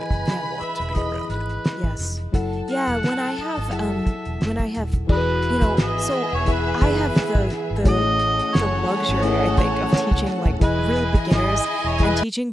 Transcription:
Already playing: tine electric piano E3 E4 G#4 D#5, violin section B4 B5, harmonica G#5
0.11 fingered electric bass F#1, kick, closed hi-hat
0.27 snare, closed hi-hat
0.45 closed hi-hat
0.61 harmonica E5, muted fingered electric bass stroke, closed hi-hat
0.80 fingered electric bass E1, closed hi-hat
0.94 tine electric piano E3 E4 G#4 D#5, harmonica D#5, kick, snare, closed hi-hat
1.14 closed hi-hat
1.30 fingered electric bass G#1, harmonica B4, closed hi-hat
1.49 closed hi-hat
1.65 snare, closed hi-hat
1.84 fingered electric bass G#1, kick
1.99 fingered electric bass F1, snare, closed hi-hat
2.17 closed hi-hat
2.32 fingered electric bass F#1, tine electric piano F#3 E4 A4 F#5, violin section A4 A5, kick, closed hi-hat
2.53 closed hi-hat
2.68 harmonica F#5, closed hi-hat
2.87 fingered electric bass E1, closed hi-hat
3.03 snare, closed hi-hat
3.36 muted fingered electric bass stroke, closed hi-hat
3.41 harmonica D#5
3.56 fingered electric bass G#1, closed hi-hat
3.70 fingered electric bass F#1, tine electric piano F#3 E4 G#4 F#5, closed hi-hat
3.75 tine electric piano A4, harmonica E5
4.07 kick, closed hi-hat
4.25 fingered electric bass E1, closed hi-hat
4.41 fingered electric bass F#1, snare, closed hi-hat
4.59 kick, closed hi-hat
4.74 fingered electric bass D#1, closed hi-hat
4.92 kick, closed hi-hat
5.07 fingered electric bass E1, tine electric piano E3 E4 G#4 D5, string section E3 E4 G#4, violin section B3 G#4 E5, vibraphone F#4, kick, crash
5.12 harmonica B4
5.17 tine electric piano B4
5.42 closed hi-hat
5.61 kick, closed hi-hat
5.77 fingered electric bass G#1, snare, closed hi-hat
5.82 harmonica D#5
6.12 closed hi-hat
6.33 fingered electric bass E1, harmonica C#5
6.44 tine electric piano E3 E4 G#4 E5, kick, closed hi-hat
6.52 harmonica B4
6.80 fingered electric bass F#1, vibraphone G#4, kick, closed hi-hat
7.15 muted fingered electric bass stroke, snare, closed hi-hat
7.35 fingered electric bass G#1, kick
7.50 snare, closed hi-hat
7.71 fingered electric bass G#1
7.84 fingered electric bass A1, string section E3 A3 C#4, tine electric piano A3 E4 G#4 C#5, violin section C#4 A4 F#5, kick, closed hi-hat
7.88 harmonica D#5
8.19 closed hi-hat
8.39 closed hi-hat
8.54 fingered electric bass F#1, harmonica C#5, snare, closed hi-hat
8.88 open hi-hat
9.08 fingered electric bass G#1, closed hi-hat
9.22 tine electric piano A3 E4 G#4 C#5, harmonica D#5, snare, closed hi-hat
9.56 fingered electric bass A1, vibraphone C#5, harmonica C#5, kick, closed hi-hat
9.92 muted fingered electric bass stroke, snare, closed hi-hat
10.11 fingered electric bass C#2, kick
10.26 snare, closed hi-hat
10.46 fingered electric bass D#1, kick
10.59 fingered electric bass E1, tine electric piano E3 E4 G#4 D#5, string section E3 G#4 D#5, violin section E4 D#5 G#5, kick, closed hi-hat
10.63 harmonica B4
10.96 closed hi-hat
11.15 kick, closed hi-hat
11.30 fingered electric bass G#1, snare, closed hi-hat
11.35 harmonica D#5
11.64 closed hi-hat
11.84 fingered electric bass E1, harmonica C#5
11.99 tine electric piano E3 E4 G#4 D#5, kick, snare, closed hi-hat
12.04 harmonica B4

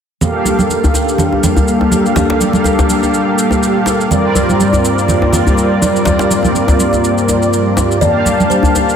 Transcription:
0.21 analog synth pad G3 A#3 D4 A4, analog polysynth A#3 G4 A4 F5, low conga, shaker
0.45 high conga, djembe tone, shaker
0.59 high conga, shaker
0.69 high conga, shaker
0.84 djembe bass, shaker
0.94 djembe tone, shaker
1.08 shaker
1.18 low conga, shaker
1.32 djembe tone
1.43 low conga, shaker
1.57 djembe bass, shaker
1.68 shaker
1.81 djembe tone
1.91 high conga, shaker
2.06 shaker
2.16 djembe slap, djembe tone, low conga, shaker
2.30 djembe slap
2.40 high conga, shaker
2.53 high conga, shaker
2.64 djembe tone, high conga, shaker
2.79 djembe slap, djembe bass, shaker
2.90 high conga, shaker
3.03 djembe tone, shaker
3.14 shaker
3.39 shaker
3.51 djembe tone, shaker
3.63 shaker
3.86 djembe slap, djembe tone, shaker
4.01 shaker
4.11 analog synth pad G2 A#3 F4 C5 D5, analog polysynth G3 C4 F4 A#4 D5, low conga, shaker
4.35 djembe tone, high conga, shaker
4.49 high conga, shaker
4.60 high conga, shaker
4.73 djembe tone, djembe bass, shaker
4.85 shaker
4.98 shaker
5.08 low conga, shaker
5.22 djembe tone
5.33 low conga, shaker
5.47 djembe bass, shaker
5.57 djembe tone, shaker
5.82 high conga, shaker
5.96 shaker
6.05 djembe slap, djembe tone, low conga, shaker
6.19 djembe slap, shaker
6.31 high conga, shaker
6.43 djembe tone, high conga, shaker
6.55 high conga, shaker
6.68 djembe slap, djembe bass, shaker
6.79 high conga, shaker
6.93 djembe tone, shaker
7.04 shaker
7.18 shaker
7.28 djembe tone, shaker
7.42 shaker
7.53 shaker
7.77 djembe slap, djembe tone, shaker
7.91 shaker
8.01 analog synth pad G3 D4 A5, analog polysynth A#3 G4 F5 A5, kalimba D5, low conga, shaker
8.25 djembe tone, high conga, shaker
8.40 high conga, shaker
8.50 kalimba C5, high conga, shaker
8.63 djembe bass, shaker
8.75 djembe tone, shaker
8.89 shaker

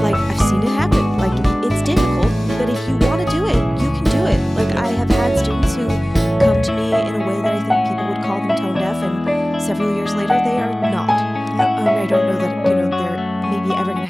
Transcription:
Already playing: picked electric bass A1, clean electric guitar A2 E3 A3 C#4 G#4, steel-string acoustic guitar A3 C#4 E4 G#4 C#5, upright piano F#6
0.13 picked electric bass F#1, clean electric guitar C#4, steel-string acoustic guitar E4 C#5, upright piano E6, hi-hat pedal, open hi-hat
0.38 picked electric bass G#1, steel-string acoustic guitar G#3 B3 F#4 G#4 D5, clean electric guitar G#3, upright piano D6, kick, hi-hat pedal, open hi-hat
0.66 clean electric guitar D4, steel-string acoustic guitar F#4 G#4 D5, hi-hat pedal, open hi-hat, tambourine
0.79 picked electric bass G#1
0.91 steel-string acoustic guitar G#3 B3 F#4 G#4 D5, clean electric guitar F#4, upright piano D6, kick, snare, hi-hat pedal, open hi-hat, tambourine
1.18 picked electric bass B1, steel-string acoustic guitar F#4 G#4 D5, clean electric guitar A4, hi-hat pedal, open hi-hat, tambourine
1.32 clean electric guitar B4
1.43 steel-string acoustic guitar B3 F#4 G#4 D5, clean electric guitar D4, kick, hi-hat pedal, open hi-hat, tambourine
1.69 picked electric bass G#1, clean electric guitar E4, steel-string acoustic guitar F#4 G#4 D5, hi-hat pedal, open hi-hat, tambourine
1.84 clean electric guitar F#4
1.96 picked electric bass B1, steel-string acoustic guitar G#3 B3 F#4 G#4 D5, clean electric guitar D4, kick, snare, hi-hat pedal, open hi-hat, tambourine
2.22 picked electric bass A1, clean electric guitar A2, steel-string acoustic guitar E4 G#4 C#5, kick, hi-hat pedal, open hi-hat
2.48 clean electric guitar A2, steel-string acoustic guitar A3 C#4 E4 G#4 C#5, hi-hat pedal, open hi-hat, tambourine
2.74 clean electric guitar A3, steel-string acoustic guitar E4 G#4 C#5, hi-hat pedal, open hi-hat, tambourine
2.88 picked electric bass A1
3.01 steel-string acoustic guitar A3 C#4 E4 G#4 C#5, clean electric guitar C#4, kick, snare, hi-hat pedal, open hi-hat, tambourine
3.27 picked electric bass A1, steel-string acoustic guitar E4 G#4 C#5, clean electric guitar G#4, hi-hat pedal, open hi-hat, tambourine
3.52 picked electric bass B1, clean electric guitar E3, steel-string acoustic guitar C#4 E4 G#4 C#5, kick, hi-hat pedal, open hi-hat, tambourine
3.79 picked electric bass C#2, clean electric guitar C#4, steel-string acoustic guitar E4 G#4 C#5, hi-hat pedal, open hi-hat, tambourine
4.05 picked electric bass G#1, steel-string acoustic guitar A3 C#4 E4 G#4 C#5, clean electric guitar A3, kick, snare, hi-hat pedal, open hi-hat, tambourine
4.31 picked electric bass F#1, clean electric guitar F#2, steel-string acoustic guitar A4 C#5, kick, hi-hat pedal, open hi-hat
4.57 picked electric bass F#1, clean electric guitar F#2, steel-string acoustic guitar F#3 C#4 E4 A4 C#5, hi-hat pedal, open hi-hat, tambourine
4.84 clean electric guitar A3, steel-string acoustic guitar E4 A4 C#5, hi-hat pedal, open hi-hat, tambourine
4.97 picked electric bass F#1
5.10 steel-string acoustic guitar F#3 C#4 E4 A4 C#5, clean electric guitar B3, kick, snare, hi-hat pedal, open hi-hat, tambourine
5.24 clean electric guitar C#4
5.36 picked electric bass C#2, clean electric guitar E4, steel-string acoustic guitar E4 A4 C#5, hi-hat pedal, open hi-hat, tambourine
5.50 clean electric guitar F#4
5.63 clean electric guitar E3, steel-string acoustic guitar C#4 E4 A4 C#5, kick, hi-hat pedal, open hi-hat, tambourine
5.88 picked electric bass F#1, clean electric guitar C#4, steel-string acoustic guitar E4 A4 C#5, hi-hat pedal, open hi-hat, tambourine
6.15 picked electric bass A1, steel-string acoustic guitar F#3 C#4 E4 A4 C#5, clean electric guitar A3, kick, snare, tambourine
6.40 picked electric bass B1, clean electric guitar C#4, steel-string acoustic guitar E4 C#5, upright piano C#5, mid tom, tambourine
6.54 floor tom
6.68 clean electric guitar A2 E4
6.92 clean electric guitar G#3, upright piano E5
7.20 clean electric guitar C#4
7.44 clean electric guitar E4, upright piano E5
7.70 clean electric guitar C#4, upright piano F#5
7.98 clean electric guitar G#3
8.24 clean electric guitar C#4
8.49 clean electric guitar E4, upright piano E5
8.75 clean electric guitar E2 E4, upright piano D5
9.02 clean electric guitar G#3
9.26 clean electric guitar D4, upright piano D5
9.54 clean electric guitar E4
9.80 clean electric guitar D4
10.06 clean electric guitar G#3
10.30 clean electric guitar D4, upright piano F#5
10.58 clean electric guitar A2
10.82 clean electric guitar A2 E4, upright piano E5
11.09 clean electric guitar G#3, upright piano G#5
11.36 clean electric guitar C#4
11.59 clean electric guitar E4, upright piano F#5
11.86 clean electric guitar C#4, upright piano E5
12.12 clean electric guitar G#3, upright piano C#5
12.40 clean electric guitar C#4
12.57 upright piano D5
12.64 clean electric guitar F#2, upright piano C#5
12.92 clean electric guitar F#2 F#4
13.18 clean electric guitar A3
13.44 clean electric guitar C#4
13.70 clean electric guitar F#4
13.96 clean electric guitar C#4

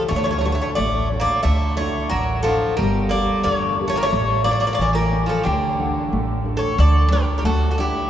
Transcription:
0.08 upright bass D2, nylon-string guitar D3, bouzouki A3 C#5
0.16 bouzouki A3 C#5
0.24 bouzouki A3 C#5
0.31 bouzouki A3 C#5
0.39 bouzouki A3 C#5
0.45 bouzouki A3 C#5, nylon-string guitar D4 F#4 A4
0.52 bouzouki A3 C#5
0.62 bouzouki A3 C#5
0.75 upright bass A1, bouzouki A3 D5
0.79 nylon-string guitar A3
1.12 nylon-string guitar D4 F#4 A4
1.20 bouzouki A#3 D5
1.43 upright bass D2, nylon-string guitar D3, bouzouki A3 E5
1.77 bouzouki A3 C#5, nylon-string guitar D4 E4 F#4
2.10 upright bass A1, bouzouki F#3 A#4
2.43 bouzouki F3 A4, nylon-string guitar D4
2.47 nylon-string guitar E4 F#5
2.77 upright bass G1, bouzouki G3 A#4, nylon-string guitar G3
3.09 bouzouki A#3 D5, nylon-string guitar G4 A4
3.43 upright bass E2, nylon-string guitar D3, bouzouki A3 C#5
3.79 nylon-string guitar G4 A4 A#4
3.88 bouzouki A3 C#5
3.96 bouzouki G3 A#4
4.03 bouzouki A3 C#5
4.13 upright bass A1, nylon-string guitar A3
4.44 bouzouki A#3 D5, nylon-string guitar E4 A4 C#5
4.51 bouzouki A#3 D5
4.60 bouzouki A#3 D5
4.67 bouzouki A#3 D5
4.73 bouzouki A#3 D5
4.79 upright bass A1, nylon-string guitar E3, bouzouki A#3 D5
4.93 bouzouki G3 A#4
5.12 nylon-string guitar E4 A4 C#5
5.26 bouzouki F3 A4
5.43 upright bass D2, bouzouki D3 G4, nylon-string guitar D3
5.79 nylon-string guitar D4 A4 F#5
6.13 upright bass A1, nylon-string guitar A3
6.44 nylon-string guitar D4 F#4 A4
6.57 bouzouki A4 C#5
6.78 upright bass D2, nylon-string guitar D3, bouzouki A4 D5
7.11 nylon-string guitar D4 F#4 A4, bouzouki G4 A#4
7.38 bouzouki G4 A#4
7.44 upright bass D2, nylon-string guitar A3, bouzouki F#4 A4
7.71 bouzouki F#4 A4
7.78 nylon-string guitar D4 A4 F#5, bouzouki E4 G4

